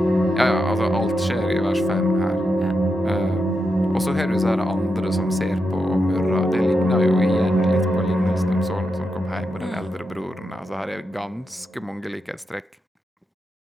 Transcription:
Already playing: F#2 F#3 D4 E4 F#4 C5
5.28 F#2 F#3 C#4
5.46 F#4
5.65 A4
5.82 C5

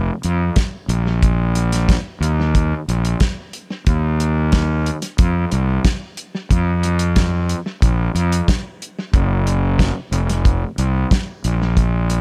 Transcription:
0.23 F2, closed hi-hat
0.56 kick, snare, closed hi-hat
0.88 A#1, closed hi-hat
1.23 kick, closed hi-hat
1.55 closed hi-hat
1.73 snare, closed hi-hat
1.89 kick, snare, closed hi-hat
2.20 D#2, closed hi-hat
2.55 kick, closed hi-hat
2.88 A#1, closed hi-hat
3.05 closed hi-hat
3.20 kick, snare, closed hi-hat
3.53 closed hi-hat
3.87 D#2, kick, closed hi-hat
4.20 closed hi-hat
4.52 kick, snare, closed hi-hat
4.86 closed hi-hat
5.02 closed hi-hat
5.18 F2, kick, closed hi-hat
5.52 C2, closed hi-hat
5.85 kick, snare, closed hi-hat
6.17 closed hi-hat
6.51 F2, kick, closed hi-hat
6.83 closed hi-hat
6.99 closed hi-hat
7.16 kick, snare, closed hi-hat
7.49 closed hi-hat
7.82 A#1, kick, closed hi-hat
8.15 F2, closed hi-hat
8.32 closed hi-hat
8.48 kick, snare, closed hi-hat
8.82 closed hi-hat
9.14 F#1, kick, closed hi-hat
9.47 closed hi-hat
9.79 kick, snare, closed hi-hat
10.12 F1, closed hi-hat
10.29 closed hi-hat
10.45 kick, closed hi-hat
10.78 C2, closed hi-hat
11.11 kick, snare, closed hi-hat
11.44 A#1, closed hi-hat
11.77 kick, closed hi-hat
12.10 closed hi-hat

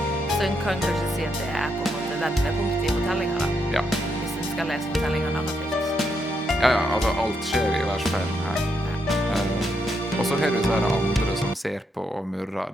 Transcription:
Already playing: D2 C3 G3 C4 D4 G4 A#4 C5 F5 G5 A#5 D6
0.29 F1 G#3 G#5, closed hi-hat
0.81 G1 G2 D3 F3 A#3 D4 F4 G4 A#4 A#5, closed hi-hat
1.33 F3 A#3 D4 G4, closed hi-hat
1.85 G2 D3 F3 A#3 D4 G4, snare, closed hi-hat
2.36 G1 F3 A#3 D4 G4, kick, closed hi-hat
2.88 F3 A#3 D4 G4, kick, closed hi-hat
3.40 G1 F3 A#3 D4 G4, closed hi-hat
3.92 G2 D3 F3 A#3 D4 G4, snare, closed hi-hat
4.43 closed hi-hat
4.94 D#2 D#3 G3 A#3 D#4 G4 A#4 D6, kick, closed hi-hat
5.46 A#3 G4, closed hi-hat
5.72 D#4 D5
5.99 D#3 G3 A#3 G4, snare, closed hi-hat
6.49 D#2 F3 G3 A#3 F4 G4 D5 F5, kick, closed hi-hat
7.01 G3 A#3 G4 A#4, kick, closed hi-hat
7.53 D#2 A#3 G4 G5, closed hi-hat
8.05 F2 D#3 G3 A#3 G4, snare, closed hi-hat
8.55 G#1 D#4 D#5, closed hi-hat
9.07 A#1 A#2 D3 F3 A#3 D4 F4 A#4 D5 F5 D6, snare
9.35 snare
9.60 F3 A#3 D4 A#4, snare
9.87 snare
10.12 A#2 D3 F3 A#3 D4 G4 A#4, high tom
10.38 high tom
10.63 A#1 F3 A#3 D4 A#4, high tom
10.90 mid tom
11.16 F3 A#3 D4 F4 A#4, kick, mid tom
11.42 mid tom

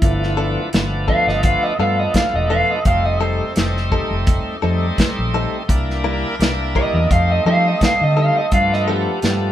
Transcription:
Already playing: E4
0.02 G1 F3 A3 B3 D4 A4, kick, closed hi-hat
0.23 snare
0.37 F3 B3 D4 A4
0.73 G1 F3 A3 B3 D4, snare, closed hi-hat
1.08 F3 B3 D4 A4 F5, kick
1.27 G1 D#5, snare
1.43 F5, kick, closed hi-hat
1.64 D#5
1.79 G2 F3 A3 B3 D4 A4 F5
1.99 D#5
2.14 F5, kick, snare, closed hi-hat
2.34 E1 D#5
2.50 F3 B3 D4 A4 F5
2.71 D#5
2.85 F1 G3 A3 C4 D#4 G4 F5, kick, closed hi-hat
3.06 D#5
3.21 G3 C4 D#4 A4 C5
3.56 F1 G3 A3 C4 D#4, snare, closed hi-hat
3.77 snare
3.92 G3 C4 D#4 A4, kick
4.11 F1
4.27 kick, closed hi-hat
4.62 F2 G3 A3 C4 D#4 A4
4.98 kick, snare, closed hi-hat
5.19 A#1
5.34 G3 C4 D#4 A4
5.68 C2 G3 A#3 D4 E4 A#4, kick, closed hi-hat
5.90 snare
6.04 G3 D4 E4 A#4
6.39 C2 G3 A#3 D4 E4, snare, closed hi-hat
6.75 G3 D4 E4 A#4 D#5, kick
6.93 E2 D#5
7.10 F2 G3 A3 C4 D#4 G4 A4 D#5 F5, kick, closed hi-hat
7.32 D#5
7.46 F3 G3 A3 C4 D#4 A4 D#5 F5
7.68 D#5
7.81 F5, kick, snare, closed hi-hat
8.01 D3 D#5
8.17 G3 C4 D#4 A4 F5
8.38 D#5
8.52 G2 F3 A3 B3 D4 F4 F5, kick, closed hi-hat
8.73 D#5, snare
8.88 F3 B3 D4 G4 A4
9.22 G2 F3 A3 B3 D4, snare, closed hi-hat

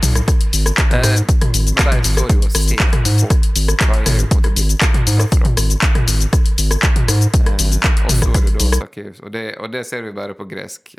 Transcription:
0.03 B1, open hi-hat, mid tom, shaker
0.15 cross-stick, closed hi-hat, shaker
0.28 kick, cross-stick, closed hi-hat, shaker
0.41 closed hi-hat
0.53 G#1, open hi-hat, shaker
0.66 cross-stick, closed hi-hat, shaker
0.78 kick, clap, closed hi-hat, shaker
0.91 closed hi-hat, mid tom
1.03 G#2, cross-stick, open hi-hat, shaker
1.16 closed hi-hat, shaker
1.29 kick, closed hi-hat, shaker
1.41 cross-stick, closed hi-hat, mid tom
1.54 G#1, open hi-hat, shaker
1.67 closed hi-hat, shaker
1.79 kick, cross-stick, clap, closed hi-hat, shaker
1.92 closed hi-hat, mid tom
2.04 G#1, open hi-hat, shaker
2.17 cross-stick, closed hi-hat, shaker
2.29 kick, closed hi-hat, shaker
2.42 closed hi-hat
2.55 G#1, cross-stick, open hi-hat, shaker
2.68 closed hi-hat, shaker
2.80 kick, clap, closed hi-hat, shaker
2.93 cross-stick, closed hi-hat, mid tom
3.05 G#2, open hi-hat, shaker
3.18 closed hi-hat, shaker
3.30 kick, cross-stick, closed hi-hat, shaker
3.43 closed hi-hat
3.56 G#1, open hi-hat, shaker
3.68 cross-stick, closed hi-hat, shaker
3.80 kick, clap, closed hi-hat, shaker
3.94 closed hi-hat
4.06 G#1, cross-stick, open hi-hat, mid tom, shaker
4.19 closed hi-hat, shaker
4.31 kick, closed hi-hat, shaker
4.44 cross-stick, closed hi-hat
4.56 G#1, open hi-hat, shaker
4.69 closed hi-hat, shaker
4.81 kick, cross-stick, clap, closed hi-hat, shaker
4.94 closed hi-hat, mid tom
5.07 G#2, open hi-hat, shaker
5.20 cross-stick, closed hi-hat, shaker
5.32 kick, closed hi-hat, shaker
5.45 closed hi-hat, mid tom
5.57 G#1, cross-stick, open hi-hat, shaker
5.70 closed hi-hat, shaker
5.82 kick, clap, closed hi-hat, shaker
5.95 cross-stick, closed hi-hat, mid tom
6.08 G#1, open hi-hat, shaker
6.20 closed hi-hat, shaker
6.33 kick, cross-stick, closed hi-hat, shaker
6.46 closed hi-hat
6.58 G#1, open hi-hat, shaker
6.71 cross-stick, closed hi-hat, shaker
6.83 kick, clap, closed hi-hat, shaker
6.96 closed hi-hat, mid tom
7.08 G#2, cross-stick, open hi-hat, shaker
7.21 closed hi-hat, shaker
7.34 kick, closed hi-hat, shaker
7.46 cross-stick, closed hi-hat
7.59 G#1, open hi-hat, shaker
7.72 closed hi-hat, shaker
7.84 kick, cross-stick, clap, closed hi-hat, shaker
7.97 closed hi-hat
8.09 G#1, open hi-hat, mid tom, shaker
8.22 kick, cross-stick, closed hi-hat, shaker
8.34 kick, cross-stick, closed hi-hat, shaker
8.47 closed hi-hat
8.60 B1, open hi-hat, shaker
8.72 cross-stick, closed hi-hat, shaker

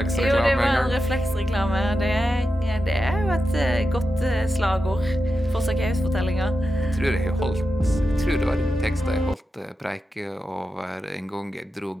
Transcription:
Already playing: A1 E2 A3 C4 E4 C5 E5
7.39 A4
7.80 D4, impact
8.55 D5
8.99 C4

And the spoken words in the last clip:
Jo, det refleksreklame en var en refleksreklame. Det, det er jo et eh, godt eh, slagord for. Jeg tror jeg Jeg tror det var denne teksten jeg holdt eh, preike over en gang jeg dro